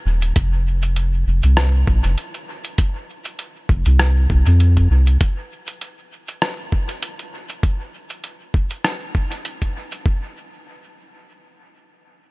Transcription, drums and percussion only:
0, 0, Header, 1, 2, 480
1, 0, Start_track
1, 0, Tempo, 606061
1, 285, Time_signature, 4, 2, 24, 8
1, 9746, End_track
2, 0, Start_track
2, 0, Title_t, "Drums"
2, 176, Note_on_c, 9, 42, 41
2, 255, Note_off_c, 9, 42, 0
2, 284, Note_on_c, 9, 42, 51
2, 286, Note_on_c, 9, 36, 117
2, 363, Note_off_c, 9, 42, 0
2, 365, Note_off_c, 9, 36, 0
2, 655, Note_on_c, 9, 42, 42
2, 735, Note_off_c, 9, 42, 0
2, 763, Note_on_c, 9, 42, 53
2, 842, Note_off_c, 9, 42, 0
2, 1135, Note_on_c, 9, 42, 41
2, 1214, Note_off_c, 9, 42, 0
2, 1243, Note_on_c, 9, 37, 87
2, 1243, Note_on_c, 9, 42, 52
2, 1322, Note_off_c, 9, 37, 0
2, 1322, Note_off_c, 9, 42, 0
2, 1485, Note_on_c, 9, 36, 101
2, 1564, Note_off_c, 9, 36, 0
2, 1615, Note_on_c, 9, 42, 42
2, 1694, Note_off_c, 9, 42, 0
2, 1724, Note_on_c, 9, 42, 51
2, 1803, Note_off_c, 9, 42, 0
2, 1856, Note_on_c, 9, 42, 29
2, 1935, Note_off_c, 9, 42, 0
2, 2095, Note_on_c, 9, 42, 40
2, 2174, Note_off_c, 9, 42, 0
2, 2203, Note_on_c, 9, 42, 50
2, 2205, Note_on_c, 9, 36, 117
2, 2282, Note_off_c, 9, 42, 0
2, 2284, Note_off_c, 9, 36, 0
2, 2576, Note_on_c, 9, 42, 41
2, 2656, Note_off_c, 9, 42, 0
2, 2684, Note_on_c, 9, 42, 51
2, 2763, Note_off_c, 9, 42, 0
2, 2924, Note_on_c, 9, 36, 97
2, 3004, Note_off_c, 9, 36, 0
2, 3056, Note_on_c, 9, 42, 39
2, 3135, Note_off_c, 9, 42, 0
2, 3164, Note_on_c, 9, 37, 88
2, 3164, Note_on_c, 9, 42, 51
2, 3243, Note_off_c, 9, 37, 0
2, 3243, Note_off_c, 9, 42, 0
2, 3405, Note_on_c, 9, 36, 101
2, 3484, Note_off_c, 9, 36, 0
2, 3536, Note_on_c, 9, 42, 41
2, 3615, Note_off_c, 9, 42, 0
2, 3644, Note_on_c, 9, 42, 49
2, 3723, Note_off_c, 9, 42, 0
2, 3777, Note_on_c, 9, 36, 59
2, 3778, Note_on_c, 9, 42, 28
2, 3856, Note_off_c, 9, 36, 0
2, 3857, Note_off_c, 9, 42, 0
2, 4016, Note_on_c, 9, 42, 38
2, 4096, Note_off_c, 9, 42, 0
2, 4124, Note_on_c, 9, 42, 49
2, 4125, Note_on_c, 9, 36, 118
2, 4203, Note_off_c, 9, 42, 0
2, 4204, Note_off_c, 9, 36, 0
2, 4497, Note_on_c, 9, 42, 40
2, 4576, Note_off_c, 9, 42, 0
2, 4604, Note_on_c, 9, 42, 50
2, 4684, Note_off_c, 9, 42, 0
2, 4977, Note_on_c, 9, 42, 37
2, 5056, Note_off_c, 9, 42, 0
2, 5084, Note_on_c, 9, 37, 89
2, 5084, Note_on_c, 9, 42, 48
2, 5163, Note_off_c, 9, 37, 0
2, 5163, Note_off_c, 9, 42, 0
2, 5325, Note_on_c, 9, 36, 97
2, 5404, Note_off_c, 9, 36, 0
2, 5457, Note_on_c, 9, 42, 38
2, 5536, Note_off_c, 9, 42, 0
2, 5564, Note_on_c, 9, 42, 49
2, 5643, Note_off_c, 9, 42, 0
2, 5697, Note_on_c, 9, 42, 27
2, 5776, Note_off_c, 9, 42, 0
2, 5937, Note_on_c, 9, 42, 37
2, 6017, Note_off_c, 9, 42, 0
2, 6045, Note_on_c, 9, 36, 112
2, 6045, Note_on_c, 9, 42, 45
2, 6124, Note_off_c, 9, 36, 0
2, 6124, Note_off_c, 9, 42, 0
2, 6417, Note_on_c, 9, 42, 37
2, 6496, Note_off_c, 9, 42, 0
2, 6524, Note_on_c, 9, 42, 45
2, 6603, Note_off_c, 9, 42, 0
2, 6765, Note_on_c, 9, 36, 93
2, 6844, Note_off_c, 9, 36, 0
2, 6896, Note_on_c, 9, 42, 35
2, 6975, Note_off_c, 9, 42, 0
2, 7005, Note_on_c, 9, 37, 84
2, 7005, Note_on_c, 9, 42, 46
2, 7084, Note_off_c, 9, 37, 0
2, 7084, Note_off_c, 9, 42, 0
2, 7245, Note_on_c, 9, 36, 93
2, 7324, Note_off_c, 9, 36, 0
2, 7378, Note_on_c, 9, 42, 37
2, 7457, Note_off_c, 9, 42, 0
2, 7485, Note_on_c, 9, 42, 44
2, 7564, Note_off_c, 9, 42, 0
2, 7617, Note_on_c, 9, 36, 54
2, 7619, Note_on_c, 9, 42, 25
2, 7696, Note_off_c, 9, 36, 0
2, 7698, Note_off_c, 9, 42, 0
2, 7857, Note_on_c, 9, 42, 36
2, 7936, Note_off_c, 9, 42, 0
2, 7965, Note_on_c, 9, 36, 101
2, 8044, Note_off_c, 9, 36, 0
2, 9746, End_track
0, 0, End_of_file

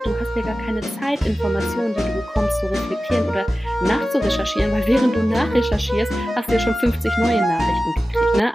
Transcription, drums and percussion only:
0, 0, Header, 1, 2, 480
1, 0, Start_track
1, 0, Key_signature, -6, "minor"
1, 0, Tempo, 383877
1, 66, Time_signature, 3, 2, 24, 8
1, 2948, Tempo, 373832
1, 10701, End_track
2, 0, Start_track
2, 0, Title_t, "Drums"
2, 69, Note_on_c, 9, 51, 44
2, 70, Note_on_c, 9, 36, 70
2, 194, Note_off_c, 9, 51, 0
2, 195, Note_off_c, 9, 36, 0
2, 303, Note_on_c, 9, 51, 42
2, 428, Note_off_c, 9, 51, 0
2, 533, Note_on_c, 9, 51, 37
2, 658, Note_off_c, 9, 51, 0
2, 1022, Note_on_c, 9, 38, 57
2, 1022, Note_on_c, 9, 51, 37
2, 1147, Note_off_c, 9, 38, 0
2, 1147, Note_off_c, 9, 51, 0
2, 1272, Note_on_c, 9, 38, 36
2, 1397, Note_off_c, 9, 38, 0
2, 1441, Note_on_c, 9, 38, 50
2, 1513, Note_on_c, 9, 49, 74
2, 1516, Note_on_c, 9, 36, 83
2, 1566, Note_off_c, 9, 38, 0
2, 1638, Note_off_c, 9, 49, 0
2, 1642, Note_off_c, 9, 36, 0
2, 1999, Note_on_c, 9, 38, 66
2, 1999, Note_on_c, 9, 51, 53
2, 2124, Note_off_c, 9, 38, 0
2, 2124, Note_off_c, 9, 51, 0
2, 2470, Note_on_c, 9, 38, 64
2, 2470, Note_on_c, 9, 51, 52
2, 2595, Note_off_c, 9, 38, 0
2, 2595, Note_off_c, 9, 51, 0
2, 2948, Note_on_c, 9, 51, 43
2, 2950, Note_on_c, 9, 36, 94
2, 3076, Note_off_c, 9, 51, 0
2, 3078, Note_off_c, 9, 36, 0
2, 3438, Note_on_c, 9, 38, 65
2, 3438, Note_on_c, 9, 51, 57
2, 3566, Note_off_c, 9, 38, 0
2, 3566, Note_off_c, 9, 51, 0
2, 3914, Note_on_c, 9, 38, 56
2, 3914, Note_on_c, 9, 51, 36
2, 4043, Note_off_c, 9, 38, 0
2, 4043, Note_off_c, 9, 51, 0
2, 4389, Note_on_c, 9, 51, 44
2, 4390, Note_on_c, 9, 36, 80
2, 4517, Note_off_c, 9, 51, 0
2, 4519, Note_off_c, 9, 36, 0
2, 4865, Note_on_c, 9, 38, 65
2, 4865, Note_on_c, 9, 51, 42
2, 4993, Note_off_c, 9, 38, 0
2, 4993, Note_off_c, 9, 51, 0
2, 5337, Note_on_c, 9, 38, 58
2, 5337, Note_on_c, 9, 51, 43
2, 5466, Note_off_c, 9, 38, 0
2, 5466, Note_off_c, 9, 51, 0
2, 5812, Note_on_c, 9, 51, 50
2, 5818, Note_on_c, 9, 36, 81
2, 5940, Note_off_c, 9, 51, 0
2, 5947, Note_off_c, 9, 36, 0
2, 6292, Note_on_c, 9, 38, 74
2, 6292, Note_on_c, 9, 51, 58
2, 6421, Note_off_c, 9, 38, 0
2, 6421, Note_off_c, 9, 51, 0
2, 6779, Note_on_c, 9, 38, 53
2, 6779, Note_on_c, 9, 51, 47
2, 6908, Note_off_c, 9, 38, 0
2, 6908, Note_off_c, 9, 51, 0
2, 7262, Note_on_c, 9, 51, 51
2, 7274, Note_on_c, 9, 36, 85
2, 7390, Note_off_c, 9, 51, 0
2, 7403, Note_off_c, 9, 36, 0
2, 7763, Note_on_c, 9, 38, 61
2, 7763, Note_on_c, 9, 51, 50
2, 7891, Note_off_c, 9, 38, 0
2, 7891, Note_off_c, 9, 51, 0
2, 8243, Note_on_c, 9, 38, 57
2, 8243, Note_on_c, 9, 51, 42
2, 8371, Note_off_c, 9, 38, 0
2, 8371, Note_off_c, 9, 51, 0
2, 8728, Note_on_c, 9, 36, 82
2, 8728, Note_on_c, 9, 51, 48
2, 8856, Note_off_c, 9, 51, 0
2, 8857, Note_off_c, 9, 36, 0
2, 9205, Note_on_c, 9, 38, 57
2, 9205, Note_on_c, 9, 51, 45
2, 9334, Note_off_c, 9, 38, 0
2, 9334, Note_off_c, 9, 51, 0
2, 9670, Note_on_c, 9, 38, 58
2, 9670, Note_on_c, 9, 51, 51
2, 9798, Note_off_c, 9, 38, 0
2, 9798, Note_off_c, 9, 51, 0
2, 10149, Note_on_c, 9, 36, 75
2, 10151, Note_on_c, 9, 51, 56
2, 10278, Note_off_c, 9, 36, 0
2, 10279, Note_off_c, 9, 51, 0
2, 10626, Note_on_c, 9, 38, 73
2, 10626, Note_on_c, 9, 51, 47
2, 10701, Note_off_c, 9, 38, 0
2, 10701, Note_off_c, 9, 51, 0
2, 10701, End_track
0, 0, End_of_file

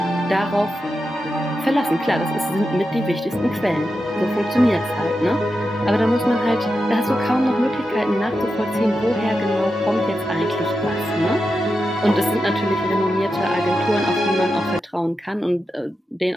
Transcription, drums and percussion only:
0, 0, Header, 1, 2, 480
1, 0, Start_track
1, 0, Tempo, 833333
1, 476, Time_signature, 3, 2, 24, 8
1, 8520, End_track
2, 0, Start_track
2, 0, Title_t, "Taiko and cinematic ensemble drums"
2, 1912, Note_on_c, 9, 41, 75
2, 1970, Note_off_c, 9, 41, 0
2, 2274, Note_on_c, 9, 41, 61
2, 2331, Note_off_c, 9, 41, 0
2, 2632, Note_on_c, 9, 41, 62
2, 2690, Note_off_c, 9, 41, 0
2, 2994, Note_on_c, 9, 41, 64
2, 3052, Note_off_c, 9, 41, 0
2, 3352, Note_on_c, 9, 41, 76
2, 3410, Note_off_c, 9, 41, 0
2, 3715, Note_on_c, 9, 41, 61
2, 3772, Note_off_c, 9, 41, 0
2, 4075, Note_on_c, 9, 41, 65
2, 4132, Note_off_c, 9, 41, 0
2, 4435, Note_on_c, 9, 41, 63
2, 4492, Note_off_c, 9, 41, 0
2, 4796, Note_on_c, 9, 41, 84
2, 4853, Note_off_c, 9, 41, 0
2, 5157, Note_on_c, 9, 41, 67
2, 5215, Note_off_c, 9, 41, 0
2, 5518, Note_on_c, 9, 41, 67
2, 5576, Note_off_c, 9, 41, 0
2, 5877, Note_on_c, 9, 41, 70
2, 5934, Note_off_c, 9, 41, 0
2, 6238, Note_on_c, 9, 41, 88
2, 6296, Note_off_c, 9, 41, 0
2, 6600, Note_on_c, 9, 41, 69
2, 6658, Note_off_c, 9, 41, 0
2, 6962, Note_on_c, 9, 41, 73
2, 7020, Note_off_c, 9, 41, 0
2, 7321, Note_on_c, 9, 41, 73
2, 7379, Note_off_c, 9, 41, 0
2, 7681, Note_on_c, 9, 41, 89
2, 7739, Note_off_c, 9, 41, 0
2, 8040, Note_on_c, 9, 41, 73
2, 8098, Note_off_c, 9, 41, 0
2, 8399, Note_on_c, 9, 41, 70
2, 8457, Note_off_c, 9, 41, 0
2, 8520, End_track
0, 0, End_of_file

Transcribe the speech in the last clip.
darauf verlassen. Klar, das ist, sind mit die wichtigsten Quellen. So funktioniert's halt, ne? Aber da muss man halt, da hast du kaum noch Möglichkeiten nachzuvollziehen, woher genau kommt jetzt eigentlich was, ne? Und es sind natürlich renommierte Agenturen, auf die man auch vertrauen kann und äh, denen